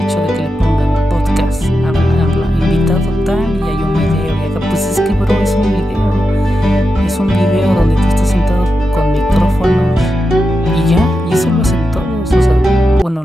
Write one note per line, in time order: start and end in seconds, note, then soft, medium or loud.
0.00 0.56 G1 medium
0.00 0.25 G3 medium
0.00 1.61 G3 medium
0.00 0.26 B3 medium
0.00 0.27 B3 medium
0.00 0.27 D4 medium
0.00 0.25 A4 medium
0.00 0.28 A4 medium
0.00 0.93 A4 medium
0.26 0.43 G3 medium
0.26 0.44 B3 medium
0.26 0.44 D4 medium
0.26 0.42 A4 medium
0.26 0.37 B4 medium
0.44 0.79 B3 soft
0.44 0.78 D4 soft
0.44 0.77 A4 soft
0.60 1.57 G1 medium
0.60 1.27 D4 medium
0.60 0.93 E4 medium
0.78 1.12 B3 soft
0.78 1.11 D4 soft
0.78 1.09 A4 soft
0.94 1.58 D4 medium
0.94 1.68 A4 medium
1.10 1.26 B3 soft
1.10 1.27 D4 soft
1.10 1.27 A4 soft
1.26 1.44 G3 medium
1.26 1.44 B3 medium
1.26 1.45 D4 medium
1.26 1.44 A4 medium
1.45 1.60 B3 soft
1.45 1.61 D4 soft
1.45 1.61 A4 soft
1.59 1.92 E1 medium
1.59 1.94 E3 soft
1.59 1.94 G3 medium
1.59 1.94 E4 medium
1.59 1.94 G4 medium
1.94 2.40 E1 medium
1.94 2.28 E2 medium
1.94 2.28 B2 medium
1.94 2.25 E3 medium
1.94 2.26 G3 medium
1.94 2.28 E4 medium
1.94 2.28 G4 medium
2.27 2.44 E3 medium
2.27 2.44 G3 medium
2.27 2.95 B3 medium
2.27 2.42 E4 medium
2.27 2.41 G4 medium
2.43 3.91 E1 medium
2.43 2.59 E3 soft
2.43 2.60 G3 soft
2.43 2.60 E4 soft
2.43 2.60 G4 soft
2.60 2.94 E2 medium
2.60 2.94 B2 medium
2.60 2.91 E3 medium
2.60 2.92 G3 medium
2.60 2.94 E4 medium
2.60 2.94 G4 medium
2.93 3.10 E3 medium
2.93 3.11 G3 medium
2.93 4.65 B3 medium
2.93 3.10 E4 medium
2.93 3.09 G4 medium
3.10 3.44 E3 soft
3.10 3.43 G3 medium
3.10 3.43 E4 medium
3.10 3.41 G4 medium
3.29 3.94 E4 medium
3.42 3.78 E3 soft
3.42 3.78 G3 medium
3.42 3.77 E4 soft
3.42 3.76 G4 medium
3.62 4.62 G4 medium
3.78 3.94 E3 soft
3.78 3.94 G3 soft
3.78 3.95 E4 medium
3.78 3.95 G4 medium
3.94 4.26 F#1 medium
3.94 4.11 E2 medium
3.94 4.12 B2 medium
3.94 4.12 E3 medium
3.94 4.11 G3 medium
3.94 4.10 E4 medium
3.94 4.09 G4 loud
4.11 4.27 E3 soft
4.11 4.26 G3 soft
4.11 4.28 E4 soft
4.11 4.28 G4 medium
4.27 5.08 G1 medium
4.27 4.45 G3 medium
4.27 4.45 B3 medium
4.27 4.45 D4 medium
4.27 4.43 A4 medium
4.44 4.61 B3 soft
4.44 4.61 D4 soft
4.44 4.61 A4 medium
4.61 4.93 G3 medium
4.61 4.94 B3 medium
4.61 4.95 D4 medium
4.61 4.95 A4 medium
4.95 5.12 G3 soft
4.95 5.12 B3 medium
4.95 5.12 D4 medium
4.95 5.06 G4 medium
4.95 5.10 A4 medium
5.12 5.91 G1 medium
5.12 5.27 B3 soft
5.12 5.28 D4 soft
5.12 5.28 A4 medium
5.27 5.61 G3 medium
5.27 5.62 B3 medium
5.27 5.62 D4 medium
5.27 5.62 A4 medium
5.27 5.47 B4 loud
5.47 5.63 A4 medium
5.62 5.79 G3 soft
5.62 5.79 B3 medium
5.62 5.78 D4 medium
5.62 6.96 G4 medium
5.62 5.76 A4 medium
5.78 6.13 B3 soft
5.78 6.11 D4 soft
5.78 6.10 A4 soft
5.95 6.91 G1 medium
5.95 6.61 D4 medium
6.11 6.46 B3 soft
6.11 6.45 D4 soft
6.11 6.43 A4 medium
6.29 6.95 A4 medium
6.45 6.62 B3 medium
6.45 6.62 D4 medium
6.45 6.62 A4 medium
6.62 6.79 G3 medium
6.62 6.79 B3 medium
6.62 6.78 D4 medium
6.62 6.77 A4 medium
6.78 6.95 B3 soft
6.78 6.96 D4 soft
6.78 6.95 A4 medium
6.95 7.26 D2 medium
6.95 7.12 G3 medium
6.95 7.13 B3 medium
6.95 7.12 D4 medium
6.95 7.10 A4 medium
7.11 7.29 B3 soft
7.11 7.29 D4 soft
7.11 7.29 A4 medium
7.28 7.75 G1 medium
7.28 7.60 G3 medium
7.28 7.61 B3 medium
7.28 7.63 D4 medium
7.28 7.63 A4 medium
7.62 7.79 G3 medium
7.62 7.79 B3 medium
7.62 7.80 D4 medium
7.62 7.78 A4 medium
7.79 9.25 G1 medium
7.79 7.96 B3 soft
7.79 7.96 D4 medium
7.79 7.96 A4 medium
7.97 8.27 G3 medium
7.97 8.29 B3 medium
7.97 8.30 D4 medium
7.97 8.30 A4 medium
8.29 8.46 G3 medium
8.29 8.46 B3 medium
8.29 8.46 D4 medium
8.29 8.45 A4 medium
8.46 8.81 B3 medium
8.46 8.80 D4 soft
8.46 8.79 A4 medium
8.63 9.29 D4 medium
8.80 9.14 B3 soft
8.80 9.14 D4 medium
8.80 9.13 A4 medium
8.97 9.63 A4 medium
9.14 9.30 B3 soft
9.14 9.31 D4 medium
9.14 9.30 A4 medium
9.29 9.60 G1 medium
9.29 9.47 G3 medium
9.29 9.47 B3 medium
9.29 9.48 D4 medium
9.29 9.46 A4 medium
9.47 9.65 B3 soft
9.47 9.64 D4 soft
9.47 9.64 A4 medium
9.63 9.94 E1 medium
9.63 9.97 G3 medium
9.63 9.98 B3 medium
9.63 9.98 D4 medium
9.63 9.96 F#4 medium
9.63 9.98 A4 medium
9.96 10.93 A1 medium
9.96 10.47 A2 medium
9.96 10.48 E3 medium
9.96 10.48 B3 medium
9.96 10.48 C#4 medium
9.96 10.30 E4 medium
9.96 10.47 E4 medium
9.96 11.64 A4 medium
10.30 10.96 C#4 medium
10.30 10.97 G4 medium
10.48 10.65 B3 soft
10.48 10.65 C#4 soft
10.48 10.64 E4 medium
10.65 10.98 A2 medium
10.65 10.96 E3 medium
10.65 10.97 B3 medium
10.65 10.98 C#4 medium
10.65 10.99 E4 medium
10.97 11.60 E2 medium
10.97 11.13 E3 medium
10.97 11.14 B3 medium
10.97 11.15 C#4 medium
10.97 11.13 E4 medium
10.97 11.31 A4 medium
11.14 11.31 B3 soft
11.14 11.31 C#4 soft
11.14 11.31 E4 soft
11.31 11.47 A2 medium
11.31 11.47 E3 medium
11.31 11.48 B3 medium
11.31 11.48 C#4 medium
11.31 11.47 E4 medium
11.31 11.40 F#4 medium
11.49 11.64 B3 soft
11.49 11.65 C#4 medium
11.49 11.64 E4 soft
11.63 11.94 A1 loud
11.63 12.30 E3 medium
11.63 12.31 B3 medium
11.63 12.32 C#4 medium
11.63 12.33 E4 medium
11.63 12.32 E4 medium
11.63 12.65 A4 medium
11.97 12.28 C#2 medium
11.97 12.37 C#4 medium
12.30 12.61 B1 loud
12.30 12.47 G3 medium
12.30 12.48 A3 medium
12.30 12.64 B3 medium
12.30 12.48 D4 medium
12.30 12.64 F#4 loud
12.30 12.46 G4 medium
12.48 12.65 A3 soft
12.48 12.65 D4 soft
12.48 12.64 G4 soft
12.64 13.02 B1 loud
12.64 13.02 B2 medium
12.64 13.02 G3 medium
12.64 13.02 A3 medium
12.64 13.02 B3 medium
12.64 13.02 D4 medium
12.64 12.98 G4 loud
12.64 13.02 G4 medium
12.64 13.02 A4 medium
12.97 13.02 D4 medium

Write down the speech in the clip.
hecho de que le pongan podcast, habla, habla, invitado tal y hay un video y acá, pues es que bro, es un video. Es un video donde tú estás sentado con micrófonos y ya, y eso lo hacen todos. O sea, bueno,